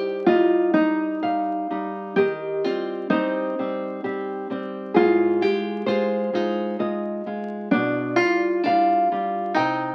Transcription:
Already playing: G3 D#4 G4 C5
0.26 G3 D#4 F4 D#5
0.74 G3 D#4
1.23 G3 D#4 F5
1.70 G3 D#4
2.16 D#3 G4 D#5
2.64 G3 C4 F4
3.10 G3 C4 D#4 C5
3.59 G3 C4
4.04 G3 C4 G4
4.50 G3 C4
4.94 G#2 F4 G#4
5.41 G#3 F4 G4
5.86 G#3 F4 C5
6.33 G#3 D#4 F4
6.79 G#3 F4 D#5
7.26 G#3 F4
7.71 B2 D4 D5
8.16 G3 F4
8.20 F4
8.63 G3 D4 F4 F5
9.12 G3 F4
9.54 C3 D#4 G5

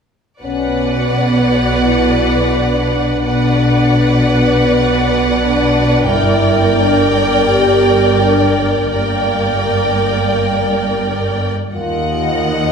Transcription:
0.42 B1 B2 C#4 B4 D5 F#5
1.14 B3
1.83 E4
2.54 D4
3.25 B1 B2 D4 B4 D5 F#5
4.67 B3
5.38 D4
6.08 G1 G2 E4 A#4 D5 G5
6.79 D4
7.48 G4
8.19 D4
8.91 G1 G2 A#3 A#4 D5 G5
11.74 D#2 F4 A#4 D#5 F#5
12.46 D#4

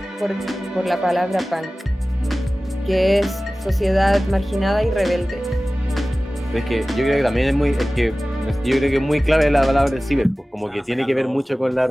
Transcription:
Already playing: G3 D4 B4
0.03 E4, claves
0.18 shaker
0.37 B3 F#4
0.41 G4 D5, shaker
0.49 snare
0.64 shaker
0.86 D5, shaker
0.94 D5
1.10 shaker
1.32 shaker
1.40 snare
1.55 shaker
1.63 claves
1.78 shaker
1.86 B1 A3 B3 D4, kick, claves
2.01 shaker
2.20 B3 D4
2.24 A4 C#5, shaker
2.32 snare
2.47 kick, shaker
2.70 shaker
2.93 claves
2.99 B3 D4 A4
3.03 C#5
3.16 shaker
3.23 E5, snare
3.39 shaker
3.46 claves
3.61 shaker
3.69 B1, kick, claves
3.84 shaker
4.03 B3 D4
4.07 A4, shaker
4.11 C#5, snare
4.30 kick, shaker
4.53 D5, shaker
4.61 D5
4.83 B4, kick
4.98 shaker
5.06 snare
5.21 kick, shaker
5.29 B4, claves
5.44 shaker
5.52 B1, kick, claves
5.67 shaker
5.86 B3 D4, shaker
5.92 A4 C#5
5.98 snare
6.13 kick, shaker
6.36 shaker
6.59 claves
6.65 B3 D4 A4 C#5
6.82 shaker
6.89 E5, snare
7.05 shaker
7.12 claves
7.27 shaker
7.35 B1, kick, claves
7.50 shaker
7.70 B3 D4, shaker
7.75 A4 C#5
7.81 snare
7.96 kick, shaker
8.19 D5, shaker
8.27 D5
8.42 shaker
8.48 B3 D4 A4, kick
8.52 C#5
8.65 shaker
8.73 snare
8.88 A3, kick, shaker
8.94 E4 G4, claves
9.00 D5
9.11 shaker
9.19 A1 G3, kick, claves
9.34 shaker
9.41 open hi-hat
9.53 A3 E4, shaker
9.58 G4 D5
9.64 snare
9.79 kick, shaker
9.87 open hi-hat
10.02 shaker

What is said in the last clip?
por, por la palabra punk, que es sociedad marginada y rebelde. Pero es que yo creo que también es muy, es que yo creo que es muy clave la palabra ciber, pues, como Ah, que tiene que ver mucho con las